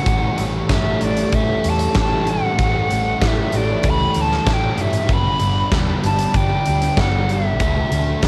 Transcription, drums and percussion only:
0.06 kick, closed hi-hat
0.38 closed hi-hat
0.69 kick, snare, closed hi-hat
1.01 closed hi-hat
1.17 closed hi-hat
1.32 kick, closed hi-hat
1.64 closed hi-hat
1.79 closed hi-hat
1.94 kick, snare, closed hi-hat
2.27 closed hi-hat
2.59 kick, closed hi-hat
2.90 closed hi-hat
3.21 kick, snare, closed hi-hat
3.52 closed hi-hat
3.83 kick, closed hi-hat
4.14 closed hi-hat
4.32 snare
4.47 kick, snare, closed hi-hat
4.78 closed hi-hat
4.93 closed hi-hat
5.09 kick, closed hi-hat
5.40 closed hi-hat
5.72 kick, snare, closed hi-hat
6.04 closed hi-hat
6.19 closed hi-hat
6.34 kick, closed hi-hat
6.66 closed hi-hat
6.82 closed hi-hat
6.97 kick, snare, closed hi-hat
7.29 closed hi-hat
7.60 kick, closed hi-hat
7.92 closed hi-hat
8.22 kick, snare, closed hi-hat

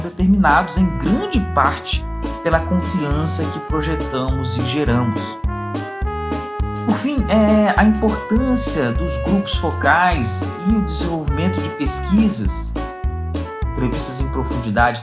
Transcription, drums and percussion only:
0.05 snare
0.20 kick
0.49 snare
0.77 kick
1.06 snare
1.35 kick
1.64 snare
1.79 snare
1.93 kick
2.24 snare
2.53 kick, snare
2.83 snare
2.98 snare
3.11 kick, crash
3.42 snare
3.70 kick
4.00 snare
4.28 kick
4.59 snare
4.86 kick
5.16 snare
5.44 kick
5.74 snare
6.02 kick
6.31 snare
6.60 kick
6.75 snare
6.89 snare
7.18 kick
7.48 snare
7.77 kick
7.93 snare
8.08 snare
8.36 kick
8.67 snare
8.95 kick
9.26 snare
9.53 kick
9.69 snare
9.83 snare
10.12 kick
10.42 snare
10.70 kick
11.01 snare
11.28 kick
11.58 snare
11.86 kick
12.18 snare
12.45 kick
12.76 snare
13.04 kick
13.35 snare
13.62 kick
13.92 snare
14.07 snare
14.20 kick
14.51 snare
14.79 kick

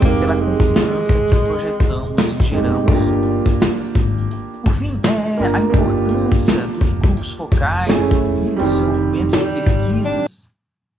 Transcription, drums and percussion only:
0.02 kick, closed hi-hat
0.37 closed hi-hat
0.60 kick, closed hi-hat
0.74 snare, closed hi-hat
0.96 closed hi-hat
1.09 kick, closed hi-hat
1.32 kick, closed hi-hat
1.45 closed hi-hat
1.68 closed hi-hat
1.80 kick, closed hi-hat
2.03 closed hi-hat
2.17 snare, closed hi-hat
2.39 kick, closed hi-hat
2.54 closed hi-hat
2.75 closed hi-hat
2.88 kick, closed hi-hat
3.11 closed hi-hat
3.23 closed hi-hat
3.46 kick, closed hi-hat
3.60 snare, closed hi-hat
3.95 kick, closed hi-hat
4.18 closed hi-hat
4.31 closed hi-hat
4.54 closed hi-hat
4.66 kick, closed hi-hat
4.88 closed hi-hat
5.03 snare, closed hi-hat
5.39 closed hi-hat
5.60 closed hi-hat
5.73 kick, closed hi-hat
5.97 closed hi-hat
6.08 closed hi-hat
6.32 kick, closed hi-hat
6.46 snare, closed hi-hat
6.68 closed hi-hat
6.81 kick, closed hi-hat
7.03 kick, closed hi-hat
7.17 closed hi-hat
7.52 kick, closed hi-hat
7.74 closed hi-hat
7.88 snare, closed hi-hat
8.11 kick
8.25 closed hi-hat
8.46 closed hi-hat
8.59 closed hi-hat
8.94 closed hi-hat
9.18 closed hi-hat
9.32 snare, closed hi-hat
9.54 closed hi-hat
9.67 kick, closed hi-hat
9.90 closed hi-hat
10.03 closed hi-hat

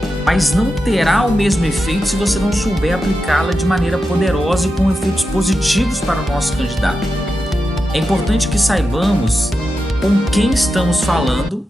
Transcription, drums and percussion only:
0.03 snare
0.15 closed hi-hat
0.27 kick, closed hi-hat
0.40 closed hi-hat
0.52 kick, closed hi-hat
0.65 closed hi-hat
0.77 kick, closed hi-hat
0.90 closed hi-hat
1.02 snare
1.15 closed hi-hat
1.27 closed hi-hat
1.39 closed hi-hat
1.52 kick, crash
1.64 closed hi-hat
1.77 kick, closed hi-hat
1.90 closed hi-hat
2.02 snare
2.15 closed hi-hat
2.27 kick, closed hi-hat
2.40 closed hi-hat
2.52 kick, closed hi-hat
2.65 closed hi-hat
2.77 kick, closed hi-hat
2.90 closed hi-hat
3.02 snare
3.15 closed hi-hat
3.27 open hi-hat
3.40 closed hi-hat
3.52 kick, closed hi-hat
3.65 closed hi-hat
3.77 kick, closed hi-hat
3.90 closed hi-hat
4.03 snare
4.15 closed hi-hat
4.27 kick, closed hi-hat
4.40 closed hi-hat
4.53 kick, closed hi-hat
4.65 closed hi-hat
4.77 kick, closed hi-hat
4.90 closed hi-hat
5.03 snare
5.15 closed hi-hat
5.28 open hi-hat
5.40 closed hi-hat
5.52 kick, closed hi-hat
5.65 closed hi-hat
5.77 kick, closed hi-hat
5.90 closed hi-hat
6.03 snare
6.15 closed hi-hat
6.27 kick, closed hi-hat
6.40 closed hi-hat
6.52 kick, closed hi-hat
6.64 closed hi-hat
6.77 kick, closed hi-hat
6.90 closed hi-hat
7.02 snare
7.15 closed hi-hat
7.27 open hi-hat
7.40 closed hi-hat
7.52 kick, closed hi-hat
7.65 closed hi-hat
7.77 kick, closed hi-hat
7.90 closed hi-hat
8.02 snare, tambourine
8.15 closed hi-hat
8.27 kick, closed hi-hat
8.40 closed hi-hat
8.52 kick, closed hi-hat
8.65 closed hi-hat
8.77 kick, closed hi-hat
8.90 closed hi-hat
9.02 snare, tambourine
9.15 closed hi-hat
9.27 kick, open hi-hat
9.40 closed hi-hat
9.52 kick, crash
9.77 closed hi-hat
9.90 kick
10.02 snare, closed hi-hat, tambourine
10.27 kick, closed hi-hat
10.52 kick, closed hi-hat
10.77 closed hi-hat
11.02 snare, closed hi-hat, tambourine
11.27 kick, closed hi-hat

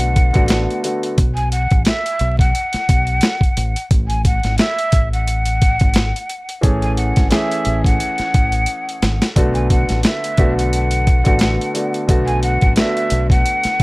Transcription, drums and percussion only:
0.00 closed hi-hat
0.16 kick, closed hi-hat
0.34 kick, closed hi-hat
0.48 snare, closed hi-hat
0.70 closed hi-hat
0.84 closed hi-hat
1.03 closed hi-hat
1.18 kick, closed hi-hat
1.37 closed hi-hat
1.52 closed hi-hat
1.71 kick, closed hi-hat
1.85 snare, closed hi-hat
2.06 closed hi-hat
2.19 closed hi-hat
2.39 kick, closed hi-hat
2.55 closed hi-hat
2.73 snare, closed hi-hat
2.89 kick, closed hi-hat
3.07 closed hi-hat
3.21 snare, closed hi-hat
3.41 kick, closed hi-hat
3.57 closed hi-hat
3.76 closed hi-hat
3.91 kick, closed hi-hat
4.10 closed hi-hat
4.25 kick, closed hi-hat
4.43 snare, closed hi-hat
4.58 snare, closed hi-hat
4.79 closed hi-hat
4.92 kick, closed hi-hat
5.13 closed hi-hat
5.28 closed hi-hat
5.45 closed hi-hat
5.62 kick, closed hi-hat
5.79 kick, closed hi-hat
5.94 snare, closed hi-hat
6.16 closed hi-hat
6.29 closed hi-hat
6.49 closed hi-hat
6.63 kick, closed hi-hat
6.82 closed hi-hat
6.97 closed hi-hat
7.16 kick, snare, closed hi-hat
7.31 snare, closed hi-hat
7.51 closed hi-hat
7.65 closed hi-hat
7.84 kick, closed hi-hat
8.00 closed hi-hat
8.18 snare, closed hi-hat
8.34 kick, closed hi-hat
8.52 closed hi-hat
8.66 closed hi-hat
8.89 closed hi-hat
9.02 snare, closed hi-hat
9.22 snare, closed hi-hat
9.36 kick, closed hi-hat
9.55 closed hi-hat
9.70 kick, closed hi-hat
9.89 snare, closed hi-hat
10.03 snare, closed hi-hat
10.24 closed hi-hat
10.37 kick, closed hi-hat
10.59 closed hi-hat
10.73 closed hi-hat
10.91 closed hi-hat
11.07 kick, closed hi-hat
11.25 kick, closed hi-hat
11.39 snare, closed hi-hat
11.61 closed hi-hat
11.75 closed hi-hat
11.94 closed hi-hat
12.09 kick, closed hi-hat
12.28 closed hi-hat
12.43 closed hi-hat
12.61 kick, closed hi-hat
12.76 snare, closed hi-hat
12.97 closed hi-hat
13.10 closed hi-hat
13.30 kick, closed hi-hat
13.46 closed hi-hat
13.63 snare, closed hi-hat

